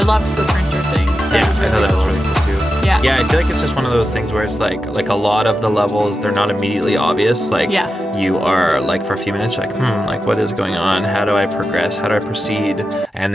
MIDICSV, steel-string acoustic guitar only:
0, 0, Header, 1, 2, 480
1, 0, Start_track
1, 0, Key_signature, 2, "minor"
1, 0, Tempo, 468750
1, 19, Time_signature, 4, 2, 24, 8
1, 13365, End_track
2, 0, Start_track
2, 0, Title_t, "Steel-string acoustic guitar"
2, 0, Program_c, 0, 25
2, 3851, Note_on_c, 0, 47, 68
2, 3858, Note_on_c, 0, 57, 61
2, 3860, Note_on_c, 0, 59, 65
2, 3860, Note_on_c, 0, 62, 64
2, 3864, Note_on_c, 0, 66, 76
2, 4187, Note_off_c, 0, 47, 0
2, 4188, Note_off_c, 0, 57, 0
2, 4190, Note_off_c, 0, 59, 0
2, 4191, Note_off_c, 0, 62, 0
2, 4193, Note_off_c, 0, 66, 0
2, 4206, Note_on_c, 0, 47, 76
2, 4213, Note_on_c, 0, 57, 68
2, 4219, Note_on_c, 0, 59, 72
2, 4225, Note_on_c, 0, 62, 72
2, 4231, Note_on_c, 0, 66, 86
2, 5024, Note_off_c, 0, 47, 0
2, 5027, Note_off_c, 0, 57, 0
2, 5030, Note_off_c, 0, 59, 0
2, 5033, Note_off_c, 0, 62, 0
2, 5036, Note_off_c, 0, 66, 0
2, 5047, Note_on_c, 0, 47, 61
2, 5053, Note_on_c, 0, 57, 57
2, 5059, Note_on_c, 0, 59, 57
2, 5066, Note_on_c, 0, 62, 59
2, 5072, Note_on_c, 0, 66, 69
2, 5744, Note_off_c, 0, 47, 0
2, 5748, Note_off_c, 0, 57, 0
2, 5750, Note_off_c, 0, 59, 0
2, 5754, Note_off_c, 0, 62, 0
2, 5757, Note_off_c, 0, 66, 0
2, 5772, Note_on_c, 0, 47, 70
2, 5778, Note_on_c, 0, 57, 66
2, 5782, Note_on_c, 0, 59, 65
2, 5782, Note_on_c, 0, 62, 63
2, 5785, Note_on_c, 0, 66, 77
2, 6107, Note_off_c, 0, 47, 0
2, 6109, Note_off_c, 0, 57, 0
2, 6111, Note_off_c, 0, 59, 0
2, 6112, Note_off_c, 0, 62, 0
2, 6113, Note_off_c, 0, 66, 0
2, 6126, Note_on_c, 0, 47, 78
2, 6132, Note_on_c, 0, 57, 73
2, 6138, Note_on_c, 0, 59, 70
2, 6144, Note_on_c, 0, 62, 73
2, 6150, Note_on_c, 0, 66, 87
2, 6944, Note_off_c, 0, 47, 0
2, 6947, Note_off_c, 0, 57, 0
2, 6950, Note_off_c, 0, 59, 0
2, 6953, Note_off_c, 0, 62, 0
2, 6956, Note_off_c, 0, 66, 0
2, 6968, Note_on_c, 0, 47, 64
2, 6974, Note_on_c, 0, 57, 61
2, 6980, Note_on_c, 0, 59, 59
2, 6987, Note_on_c, 0, 62, 59
2, 6993, Note_on_c, 0, 66, 70
2, 7665, Note_off_c, 0, 47, 0
2, 7668, Note_off_c, 0, 57, 0
2, 7671, Note_off_c, 0, 59, 0
2, 7674, Note_off_c, 0, 62, 0
2, 7677, Note_off_c, 0, 66, 0
2, 7693, Note_on_c, 0, 55, 70
2, 7697, Note_on_c, 0, 59, 65
2, 7703, Note_on_c, 0, 64, 65
2, 7706, Note_on_c, 0, 66, 78
2, 8027, Note_off_c, 0, 55, 0
2, 8030, Note_off_c, 0, 59, 0
2, 8032, Note_off_c, 0, 64, 0
2, 8034, Note_off_c, 0, 66, 0
2, 8047, Note_on_c, 0, 55, 79
2, 8055, Note_on_c, 0, 59, 72
2, 8063, Note_on_c, 0, 64, 72
2, 8071, Note_on_c, 0, 66, 87
2, 8864, Note_off_c, 0, 55, 0
2, 8868, Note_off_c, 0, 59, 0
2, 8872, Note_off_c, 0, 64, 0
2, 8876, Note_off_c, 0, 66, 0
2, 8888, Note_on_c, 0, 55, 67
2, 8896, Note_on_c, 0, 59, 61
2, 8904, Note_on_c, 0, 64, 60
2, 8912, Note_on_c, 0, 66, 73
2, 9585, Note_off_c, 0, 55, 0
2, 9589, Note_off_c, 0, 59, 0
2, 9593, Note_off_c, 0, 64, 0
2, 9597, Note_off_c, 0, 66, 0
2, 9614, Note_on_c, 0, 55, 70
2, 9617, Note_on_c, 0, 59, 66
2, 9624, Note_on_c, 0, 64, 66
2, 9625, Note_on_c, 0, 66, 77
2, 9948, Note_off_c, 0, 55, 0
2, 9949, Note_off_c, 0, 59, 0
2, 9952, Note_off_c, 0, 64, 0
2, 9953, Note_off_c, 0, 66, 0
2, 9968, Note_on_c, 0, 55, 81
2, 9976, Note_on_c, 0, 59, 73
2, 9984, Note_on_c, 0, 64, 71
2, 9992, Note_on_c, 0, 66, 86
2, 10785, Note_off_c, 0, 55, 0
2, 10789, Note_off_c, 0, 59, 0
2, 10793, Note_off_c, 0, 64, 0
2, 10797, Note_off_c, 0, 66, 0
2, 11172, Note_on_c, 0, 55, 68
2, 11176, Note_on_c, 0, 59, 63
2, 11181, Note_on_c, 0, 64, 62
2, 11185, Note_on_c, 0, 66, 76
2, 11507, Note_off_c, 0, 55, 0
2, 11509, Note_off_c, 0, 59, 0
2, 11511, Note_off_c, 0, 64, 0
2, 11513, Note_off_c, 0, 66, 0
2, 11530, Note_on_c, 0, 43, 71
2, 11539, Note_on_c, 0, 55, 64
2, 11539, Note_on_c, 0, 57, 65
2, 11543, Note_on_c, 0, 62, 66
2, 11546, Note_on_c, 0, 67, 78
2, 11867, Note_off_c, 0, 43, 0
2, 11869, Note_off_c, 0, 55, 0
2, 11870, Note_off_c, 0, 57, 0
2, 11872, Note_off_c, 0, 62, 0
2, 11874, Note_off_c, 0, 67, 0
2, 11886, Note_on_c, 0, 43, 78
2, 11892, Note_on_c, 0, 55, 73
2, 11898, Note_on_c, 0, 57, 74
2, 11905, Note_on_c, 0, 62, 73
2, 11911, Note_on_c, 0, 67, 88
2, 12704, Note_off_c, 0, 43, 0
2, 12707, Note_off_c, 0, 55, 0
2, 12710, Note_off_c, 0, 57, 0
2, 12713, Note_off_c, 0, 62, 0
2, 12716, Note_off_c, 0, 67, 0
2, 12726, Note_on_c, 0, 43, 66
2, 12732, Note_on_c, 0, 55, 59
2, 12738, Note_on_c, 0, 57, 60
2, 12745, Note_on_c, 0, 62, 59
2, 12751, Note_on_c, 0, 67, 73
2, 13365, Note_off_c, 0, 43, 0
2, 13365, Note_off_c, 0, 55, 0
2, 13365, Note_off_c, 0, 57, 0
2, 13365, Note_off_c, 0, 62, 0
2, 13365, Note_off_c, 0, 67, 0
2, 13365, End_track
0, 0, End_of_file